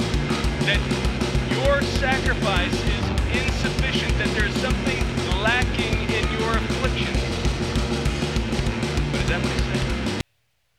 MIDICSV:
0, 0, Header, 1, 3, 480
1, 0, Start_track
1, 0, Tempo, 305188
1, 1167, Time_signature, 4, 2, 24, 8
1, 16058, End_track
2, 0, Start_track
2, 0, Title_t, "Picked electric bass"
2, 0, Program_c, 0, 34
2, 218, Note_on_c, 0, 50, 90
2, 383, Note_off_c, 0, 50, 0
2, 451, Note_on_c, 0, 38, 97
2, 619, Note_off_c, 0, 38, 0
2, 699, Note_on_c, 0, 38, 102
2, 863, Note_off_c, 0, 38, 0
2, 938, Note_on_c, 0, 50, 94
2, 1102, Note_off_c, 0, 50, 0
2, 1173, Note_on_c, 0, 36, 107
2, 1339, Note_off_c, 0, 36, 0
2, 1397, Note_on_c, 0, 36, 101
2, 1569, Note_off_c, 0, 36, 0
2, 1645, Note_on_c, 0, 36, 94
2, 1814, Note_off_c, 0, 36, 0
2, 1889, Note_on_c, 0, 36, 103
2, 2056, Note_off_c, 0, 36, 0
2, 2118, Note_on_c, 0, 36, 88
2, 2289, Note_off_c, 0, 36, 0
2, 2365, Note_on_c, 0, 48, 99
2, 2533, Note_off_c, 0, 48, 0
2, 2598, Note_on_c, 0, 36, 85
2, 2769, Note_off_c, 0, 36, 0
2, 2835, Note_on_c, 0, 30, 93
2, 3006, Note_off_c, 0, 30, 0
2, 3075, Note_on_c, 0, 31, 105
2, 3246, Note_off_c, 0, 31, 0
2, 3304, Note_on_c, 0, 31, 98
2, 3479, Note_off_c, 0, 31, 0
2, 3552, Note_on_c, 0, 31, 105
2, 3725, Note_off_c, 0, 31, 0
2, 3781, Note_on_c, 0, 38, 89
2, 3957, Note_off_c, 0, 38, 0
2, 4034, Note_on_c, 0, 43, 95
2, 4205, Note_off_c, 0, 43, 0
2, 4272, Note_on_c, 0, 31, 86
2, 4444, Note_off_c, 0, 31, 0
2, 4520, Note_on_c, 0, 31, 94
2, 4689, Note_off_c, 0, 31, 0
2, 4727, Note_on_c, 0, 43, 86
2, 4907, Note_off_c, 0, 43, 0
2, 5003, Note_on_c, 0, 31, 93
2, 5170, Note_off_c, 0, 31, 0
2, 5224, Note_on_c, 0, 31, 89
2, 5398, Note_off_c, 0, 31, 0
2, 5479, Note_on_c, 0, 31, 100
2, 5647, Note_off_c, 0, 31, 0
2, 5695, Note_on_c, 0, 31, 91
2, 5871, Note_off_c, 0, 31, 0
2, 5953, Note_on_c, 0, 38, 92
2, 6123, Note_off_c, 0, 38, 0
2, 6186, Note_on_c, 0, 38, 86
2, 6358, Note_off_c, 0, 38, 0
2, 6437, Note_on_c, 0, 35, 97
2, 6606, Note_off_c, 0, 35, 0
2, 6662, Note_on_c, 0, 36, 84
2, 6836, Note_off_c, 0, 36, 0
2, 6917, Note_on_c, 0, 36, 111
2, 7085, Note_off_c, 0, 36, 0
2, 7148, Note_on_c, 0, 36, 101
2, 7320, Note_off_c, 0, 36, 0
2, 7395, Note_on_c, 0, 36, 103
2, 7564, Note_off_c, 0, 36, 0
2, 7620, Note_on_c, 0, 29, 100
2, 7794, Note_off_c, 0, 29, 0
2, 7880, Note_on_c, 0, 29, 105
2, 8047, Note_off_c, 0, 29, 0
2, 8107, Note_on_c, 0, 29, 95
2, 8279, Note_off_c, 0, 29, 0
2, 8358, Note_on_c, 0, 36, 90
2, 8526, Note_off_c, 0, 36, 0
2, 8578, Note_on_c, 0, 29, 91
2, 8752, Note_off_c, 0, 29, 0
2, 8838, Note_on_c, 0, 31, 107
2, 9005, Note_off_c, 0, 31, 0
2, 9080, Note_on_c, 0, 31, 95
2, 9247, Note_off_c, 0, 31, 0
2, 9320, Note_on_c, 0, 31, 103
2, 9487, Note_off_c, 0, 31, 0
2, 9566, Note_on_c, 0, 31, 91
2, 9731, Note_off_c, 0, 31, 0
2, 9804, Note_on_c, 0, 38, 103
2, 9970, Note_off_c, 0, 38, 0
2, 10061, Note_on_c, 0, 38, 94
2, 10220, Note_off_c, 0, 38, 0
2, 10290, Note_on_c, 0, 45, 90
2, 10454, Note_off_c, 0, 45, 0
2, 10524, Note_on_c, 0, 36, 91
2, 10690, Note_off_c, 0, 36, 0
2, 10771, Note_on_c, 0, 36, 101
2, 10934, Note_off_c, 0, 36, 0
2, 11003, Note_on_c, 0, 36, 97
2, 11169, Note_off_c, 0, 36, 0
2, 11237, Note_on_c, 0, 36, 97
2, 11405, Note_off_c, 0, 36, 0
2, 11484, Note_on_c, 0, 29, 90
2, 11650, Note_off_c, 0, 29, 0
2, 11724, Note_on_c, 0, 29, 98
2, 11890, Note_off_c, 0, 29, 0
2, 11954, Note_on_c, 0, 29, 87
2, 12123, Note_off_c, 0, 29, 0
2, 12206, Note_on_c, 0, 36, 93
2, 12371, Note_off_c, 0, 36, 0
2, 12422, Note_on_c, 0, 37, 91
2, 12596, Note_off_c, 0, 37, 0
2, 12672, Note_on_c, 0, 38, 94
2, 12883, Note_off_c, 0, 38, 0
2, 12906, Note_on_c, 0, 38, 90
2, 13120, Note_off_c, 0, 38, 0
2, 13150, Note_on_c, 0, 45, 89
2, 13362, Note_off_c, 0, 45, 0
2, 13377, Note_on_c, 0, 36, 97
2, 13595, Note_off_c, 0, 36, 0
2, 13632, Note_on_c, 0, 45, 90
2, 13844, Note_off_c, 0, 45, 0
2, 13873, Note_on_c, 0, 38, 92
2, 14084, Note_off_c, 0, 38, 0
2, 14116, Note_on_c, 0, 50, 95
2, 14326, Note_off_c, 0, 50, 0
2, 14365, Note_on_c, 0, 36, 88
2, 14572, Note_off_c, 0, 36, 0
2, 14594, Note_on_c, 0, 36, 100
2, 14806, Note_off_c, 0, 36, 0
2, 14832, Note_on_c, 0, 36, 96
2, 15045, Note_off_c, 0, 36, 0
2, 15078, Note_on_c, 0, 36, 97
2, 15289, Note_off_c, 0, 36, 0
2, 15305, Note_on_c, 0, 36, 96
2, 15522, Note_off_c, 0, 36, 0
2, 15567, Note_on_c, 0, 36, 89
2, 15774, Note_off_c, 0, 36, 0
2, 15791, Note_on_c, 0, 43, 86
2, 16006, Note_off_c, 0, 43, 0
2, 16058, End_track
3, 0, Start_track
3, 0, Title_t, "Drums"
3, 217, Note_on_c, 9, 36, 103
3, 218, Note_on_c, 9, 49, 67
3, 374, Note_off_c, 9, 36, 0
3, 375, Note_off_c, 9, 49, 0
3, 475, Note_on_c, 9, 38, 104
3, 632, Note_off_c, 9, 38, 0
3, 694, Note_on_c, 9, 36, 107
3, 701, Note_on_c, 9, 49, 60
3, 852, Note_off_c, 9, 36, 0
3, 858, Note_off_c, 9, 49, 0
3, 960, Note_on_c, 9, 38, 117
3, 1117, Note_off_c, 9, 38, 0
3, 1172, Note_on_c, 9, 36, 116
3, 1180, Note_on_c, 9, 49, 65
3, 1329, Note_off_c, 9, 36, 0
3, 1337, Note_off_c, 9, 49, 0
3, 1430, Note_on_c, 9, 38, 124
3, 1587, Note_off_c, 9, 38, 0
3, 1648, Note_on_c, 9, 36, 115
3, 1655, Note_on_c, 9, 49, 62
3, 1805, Note_off_c, 9, 36, 0
3, 1812, Note_off_c, 9, 49, 0
3, 1906, Note_on_c, 9, 38, 121
3, 2063, Note_off_c, 9, 38, 0
3, 2122, Note_on_c, 9, 36, 103
3, 2126, Note_on_c, 9, 49, 60
3, 2279, Note_off_c, 9, 36, 0
3, 2284, Note_off_c, 9, 49, 0
3, 2375, Note_on_c, 9, 38, 98
3, 2532, Note_off_c, 9, 38, 0
3, 2598, Note_on_c, 9, 36, 117
3, 2600, Note_on_c, 9, 49, 64
3, 2756, Note_off_c, 9, 36, 0
3, 2758, Note_off_c, 9, 49, 0
3, 2856, Note_on_c, 9, 38, 123
3, 3013, Note_off_c, 9, 38, 0
3, 3076, Note_on_c, 9, 36, 122
3, 3083, Note_on_c, 9, 49, 64
3, 3233, Note_off_c, 9, 36, 0
3, 3240, Note_off_c, 9, 49, 0
3, 3335, Note_on_c, 9, 38, 124
3, 3492, Note_off_c, 9, 38, 0
3, 3552, Note_on_c, 9, 49, 70
3, 3553, Note_on_c, 9, 36, 121
3, 3709, Note_off_c, 9, 49, 0
3, 3710, Note_off_c, 9, 36, 0
3, 3809, Note_on_c, 9, 38, 112
3, 3966, Note_off_c, 9, 38, 0
3, 4027, Note_on_c, 9, 49, 69
3, 4032, Note_on_c, 9, 36, 106
3, 4184, Note_off_c, 9, 49, 0
3, 4190, Note_off_c, 9, 36, 0
3, 4290, Note_on_c, 9, 38, 119
3, 4447, Note_off_c, 9, 38, 0
3, 4514, Note_on_c, 9, 36, 111
3, 4524, Note_on_c, 9, 38, 64
3, 4671, Note_off_c, 9, 36, 0
3, 4681, Note_off_c, 9, 38, 0
3, 4763, Note_on_c, 9, 43, 95
3, 4921, Note_off_c, 9, 43, 0
3, 4998, Note_on_c, 9, 49, 58
3, 4999, Note_on_c, 9, 36, 120
3, 5156, Note_off_c, 9, 36, 0
3, 5156, Note_off_c, 9, 49, 0
3, 5258, Note_on_c, 9, 38, 115
3, 5415, Note_off_c, 9, 38, 0
3, 5479, Note_on_c, 9, 36, 116
3, 5482, Note_on_c, 9, 49, 59
3, 5637, Note_off_c, 9, 36, 0
3, 5640, Note_off_c, 9, 49, 0
3, 5729, Note_on_c, 9, 38, 117
3, 5886, Note_off_c, 9, 38, 0
3, 5956, Note_on_c, 9, 49, 66
3, 5958, Note_on_c, 9, 36, 122
3, 6113, Note_off_c, 9, 49, 0
3, 6115, Note_off_c, 9, 36, 0
3, 6214, Note_on_c, 9, 38, 109
3, 6372, Note_off_c, 9, 38, 0
3, 6440, Note_on_c, 9, 36, 118
3, 6443, Note_on_c, 9, 49, 62
3, 6597, Note_off_c, 9, 36, 0
3, 6600, Note_off_c, 9, 49, 0
3, 6689, Note_on_c, 9, 38, 124
3, 6847, Note_off_c, 9, 38, 0
3, 6917, Note_on_c, 9, 36, 110
3, 6918, Note_on_c, 9, 49, 71
3, 7075, Note_off_c, 9, 36, 0
3, 7075, Note_off_c, 9, 49, 0
3, 7169, Note_on_c, 9, 38, 123
3, 7327, Note_off_c, 9, 38, 0
3, 7400, Note_on_c, 9, 36, 110
3, 7401, Note_on_c, 9, 49, 69
3, 7557, Note_off_c, 9, 36, 0
3, 7558, Note_off_c, 9, 49, 0
3, 7653, Note_on_c, 9, 38, 123
3, 7810, Note_off_c, 9, 38, 0
3, 7876, Note_on_c, 9, 49, 70
3, 7880, Note_on_c, 9, 36, 101
3, 8033, Note_off_c, 9, 49, 0
3, 8038, Note_off_c, 9, 36, 0
3, 8137, Note_on_c, 9, 38, 108
3, 8294, Note_off_c, 9, 38, 0
3, 8360, Note_on_c, 9, 36, 107
3, 8360, Note_on_c, 9, 49, 65
3, 8517, Note_off_c, 9, 36, 0
3, 8518, Note_off_c, 9, 49, 0
3, 8607, Note_on_c, 9, 38, 124
3, 8765, Note_off_c, 9, 38, 0
3, 8838, Note_on_c, 9, 49, 66
3, 8840, Note_on_c, 9, 36, 125
3, 8995, Note_off_c, 9, 49, 0
3, 8997, Note_off_c, 9, 36, 0
3, 9102, Note_on_c, 9, 38, 122
3, 9259, Note_off_c, 9, 38, 0
3, 9322, Note_on_c, 9, 49, 59
3, 9323, Note_on_c, 9, 36, 104
3, 9479, Note_off_c, 9, 49, 0
3, 9481, Note_off_c, 9, 36, 0
3, 9578, Note_on_c, 9, 38, 116
3, 9735, Note_off_c, 9, 38, 0
3, 9803, Note_on_c, 9, 36, 110
3, 9804, Note_on_c, 9, 49, 64
3, 9961, Note_off_c, 9, 36, 0
3, 9961, Note_off_c, 9, 49, 0
3, 10056, Note_on_c, 9, 38, 107
3, 10213, Note_off_c, 9, 38, 0
3, 10283, Note_on_c, 9, 36, 110
3, 10286, Note_on_c, 9, 49, 60
3, 10440, Note_off_c, 9, 36, 0
3, 10444, Note_off_c, 9, 49, 0
3, 10536, Note_on_c, 9, 38, 107
3, 10693, Note_off_c, 9, 38, 0
3, 10763, Note_on_c, 9, 36, 113
3, 10780, Note_on_c, 9, 38, 68
3, 10920, Note_off_c, 9, 36, 0
3, 10938, Note_off_c, 9, 38, 0
3, 11020, Note_on_c, 9, 38, 68
3, 11178, Note_off_c, 9, 38, 0
3, 11239, Note_on_c, 9, 36, 108
3, 11249, Note_on_c, 9, 38, 81
3, 11396, Note_off_c, 9, 36, 0
3, 11406, Note_off_c, 9, 38, 0
3, 11491, Note_on_c, 9, 38, 72
3, 11648, Note_off_c, 9, 38, 0
3, 11718, Note_on_c, 9, 36, 108
3, 11726, Note_on_c, 9, 38, 84
3, 11875, Note_off_c, 9, 36, 0
3, 11883, Note_off_c, 9, 38, 0
3, 11966, Note_on_c, 9, 38, 89
3, 12123, Note_off_c, 9, 38, 0
3, 12198, Note_on_c, 9, 36, 109
3, 12218, Note_on_c, 9, 38, 109
3, 12355, Note_off_c, 9, 36, 0
3, 12375, Note_off_c, 9, 38, 0
3, 12449, Note_on_c, 9, 38, 104
3, 12606, Note_off_c, 9, 38, 0
3, 12665, Note_on_c, 9, 49, 55
3, 12665, Note_on_c, 9, 57, 110
3, 12673, Note_on_c, 9, 36, 106
3, 12822, Note_off_c, 9, 49, 0
3, 12822, Note_off_c, 9, 57, 0
3, 12831, Note_off_c, 9, 36, 0
3, 12931, Note_on_c, 9, 38, 112
3, 13089, Note_off_c, 9, 38, 0
3, 13151, Note_on_c, 9, 49, 58
3, 13154, Note_on_c, 9, 36, 112
3, 13308, Note_off_c, 9, 49, 0
3, 13311, Note_off_c, 9, 36, 0
3, 13407, Note_on_c, 9, 38, 110
3, 13511, Note_on_c, 9, 36, 88
3, 13564, Note_off_c, 9, 38, 0
3, 13623, Note_on_c, 9, 49, 58
3, 13631, Note_off_c, 9, 36, 0
3, 13631, Note_on_c, 9, 36, 93
3, 13780, Note_off_c, 9, 49, 0
3, 13788, Note_off_c, 9, 36, 0
3, 13883, Note_on_c, 9, 38, 109
3, 14040, Note_off_c, 9, 38, 0
3, 14110, Note_on_c, 9, 49, 58
3, 14114, Note_on_c, 9, 36, 103
3, 14268, Note_off_c, 9, 49, 0
3, 14272, Note_off_c, 9, 36, 0
3, 14371, Note_on_c, 9, 38, 102
3, 14475, Note_on_c, 9, 36, 82
3, 14528, Note_off_c, 9, 38, 0
3, 14590, Note_on_c, 9, 49, 59
3, 14595, Note_off_c, 9, 36, 0
3, 14595, Note_on_c, 9, 36, 92
3, 14747, Note_off_c, 9, 49, 0
3, 14752, Note_off_c, 9, 36, 0
3, 14847, Note_on_c, 9, 38, 113
3, 15004, Note_off_c, 9, 38, 0
3, 15078, Note_on_c, 9, 49, 58
3, 15080, Note_on_c, 9, 36, 109
3, 15235, Note_off_c, 9, 49, 0
3, 15237, Note_off_c, 9, 36, 0
3, 15328, Note_on_c, 9, 38, 108
3, 15443, Note_on_c, 9, 36, 93
3, 15485, Note_off_c, 9, 38, 0
3, 15566, Note_off_c, 9, 36, 0
3, 15566, Note_on_c, 9, 36, 83
3, 15567, Note_on_c, 9, 49, 60
3, 15723, Note_off_c, 9, 36, 0
3, 15724, Note_off_c, 9, 49, 0
3, 15829, Note_on_c, 9, 38, 104
3, 15986, Note_off_c, 9, 38, 0
3, 16058, End_track
0, 0, End_of_file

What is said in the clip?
That your sacrifice is insufficient, that there is something lacking in your afflictions. But is that what he's saying?